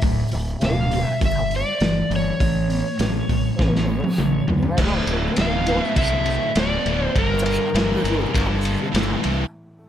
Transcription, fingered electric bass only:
X:1
M:4/4
L:1/8
Q:1/4=101
K:Dm
V:1 name="Fingered electric bass" clef=bass
D,,, D,,, D,,,2 G,,,2 G,,, G,,, | A,,,2 A,,, A,,, A,,,2 A,,, D,, | D,,, D,,, D,,,2 C,,2 D,,, D,,, | G,,,2 G,,, G,,, G,,,2 G,,, C,, |]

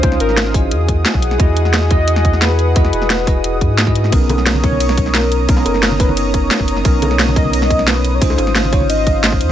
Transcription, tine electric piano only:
X:1
M:4/4
L:1/16
Q:1/4=176
K:B
V:1 name="Tine electric piano"
[CD^E^B]6 [=EFGd]8- [EFGd]2 | [EFGd]6 [EFGd]8- [EFGd]2 | [EFGd]6 [EFGd]6- [EFGd] [EFGd]3 | [B,CDA]6 [B,CDA]8- [B,CDA]2 |
[B,CDA]6 [B,CDA]8- [B,CDA]2 | [B,CDA]6 [B,CDA]8- [B,CDA]2 | [CD^E^B]6 [CDEB]8- [CDEB]2 |]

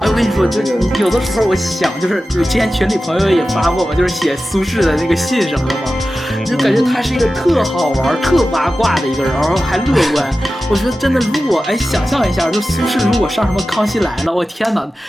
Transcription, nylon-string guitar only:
X:1
M:4/4
L:1/16
Q:"Swing 16ths" 1/4=101
K:Am
V:1 name="Nylon-string guitar"
[CEFA]6 [CEFA]8- [CEFA]2 | [B,CEG]6 [B,CEG]8 z2 | [CDGA]6 [CDGA]8- [CDGA]2 | [CDGA]6 [CDGA]8 [CDGA] z |
[CEFA]6 [CEFA]8- [CEFA]2 | [B,CEG]6 [B,CEG]8 z2 |]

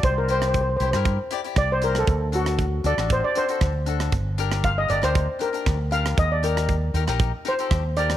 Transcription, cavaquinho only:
X:1
M:4/4
L:1/16
Q:1/4=117
K:Gm
V:1 name="Cavaquinho"
z2 [=EGc]2 z2 [EGc] [EGB]2 z [EGd] [EGd]2 z [EGc]2 | z2 [D^FA]2 z2 [DFA] [DFA]2 z [DFA] [DFA]2 z [DFA]2 | z2 [DGB]2 z2 [DGB] [DGB]2 z [DGc] [DGB]2 z [DGB]2 | z2 [EGB]2 z2 [EGB] [EGB]2 z [EGB] [EGA]2 z [EGB]2 |]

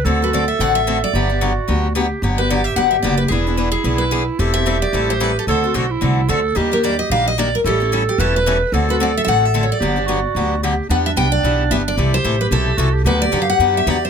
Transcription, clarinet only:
X:1
M:4/4
L:1/8
Q:"Swing" 1/4=222
K:G
V:1 name="Clarinet"
A8 | G2 F4 G2 | G8 | E8 |
G8 | A2 F E3 A2 | G6 z2 | A4 B4 |
A8 | G2 F4 G2 | D8 | G6 F G |
G8 |]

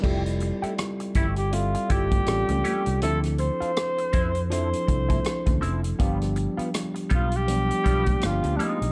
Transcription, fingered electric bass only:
X:1
M:4/4
L:1/16
Q:"Swing 16ths" 1/4=81
K:F
V:1 name="Fingered electric bass" clef=bass
F,,,3 z3 G,,,4 G,,,2 A,,, ^C,, z ^B,,, | D,,3 z3 F,,4 C,,2 z D,, F,,,2 | G,,,3 z3 =B,,,4 B,,,2 G,,, D,, z B,,, |]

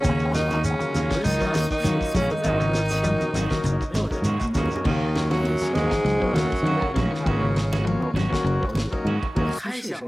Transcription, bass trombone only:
X:1
M:4/4
L:1/16
Q:"Swing 16ths" 1/4=100
K:Ebm
V:1 name="Bass trombone" clef=bass
D,2 E,2 D,4 E,3 E,3 D, E,- | E,12 z2 D,,2 | E,,3 G,,3 A,,4 G,,4 D,,2- | D,,6 z8 z2 |]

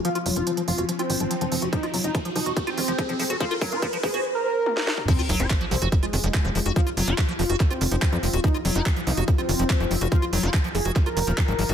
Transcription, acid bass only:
X:1
M:4/4
L:1/16
Q:1/4=143
K:Fphr
V:1 name="Acid bass" clef=bass
F, F G, F F, F, F, G F, F E, F, F, F, F, G | F, F G, F F, F, F, G F, F E, F, F, F, F, G | F, F G, F F, F, F, G z8 | F, F G, F F, F, F, G F, F E, F, F, F, F, G |
F, F G, F F, F, F, G F, F E, F, F, F, F, G | F, F G, F F, F, F, G F, F E, F, F, F, F, G | F, F G, F F, F, F, G F, F E, F, F, F, F, G |]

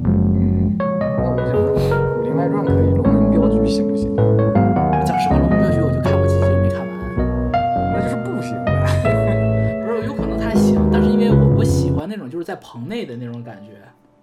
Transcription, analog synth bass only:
X:1
M:4/4
L:1/16
Q:"Swing 16ths" 1/4=80
K:Blyd
V:1 name="Analog synth bass" clef=bass
F,,,4 z B,,, B,,,2 F,,, F,,,2 z3 F,,,2 | =A,,,4 z A,,, A,,,2 G,,, D,,2 z C,, G,,, E,,,2 | F,,,4 z B,,, B,,,2 F,,, F,,,2 z3 F,,,2 | =A,,,4 z A,,, A,,,2 G,,, D,,2 z C,, G,,, E,,,2 |]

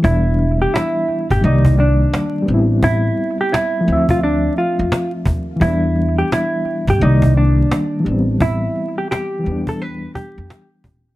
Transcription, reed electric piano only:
X:1
M:4/4
L:1/8
Q:"Swing 16ths" 1/4=86
K:Ephr
V:1 name="Reed electric piano"
[E,G,B,D]4 [_E,G,_B,d]3 [G,=B,C=E]- | [G,B,CE]3 [F,A,Ce]4- [F,A,Ce] | [E,G,B,D]4 [D,_E,G,_B,d]3 [=E,G,=B,C]- | [E,G,B,C]3 [E,G,B,D]4- [E,G,B,D] |]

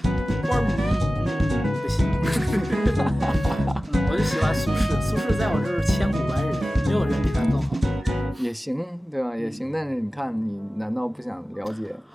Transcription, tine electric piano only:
X:1
M:4/4
L:1/8
Q:"Swing 16ths" 1/4=124
K:G#m
V:1 name="Tine electric piano"
[F,A,B,C] z [F,A,B,C] z [F,A,B,C] z [F,A,B,C] z | [E,B,D] z [E,B,D] z [E,B,D] z [E,B,D] z | [F,A,B,C] z [F,A,B,C] z [F,A,B,C] z [F,A,B,C] z | [E,B,D] z [E,B,D] z [E,B,D] z [E,B,D] z |
[F,A,B,C] [F,A,B,C] z6 |]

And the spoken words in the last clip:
官迷，嗯，不行。嗯，我就喜欢苏轼，苏轼在我这儿千古完人，没有人比他更好了。也行，对吧？也行，但是你看，你难道不想了解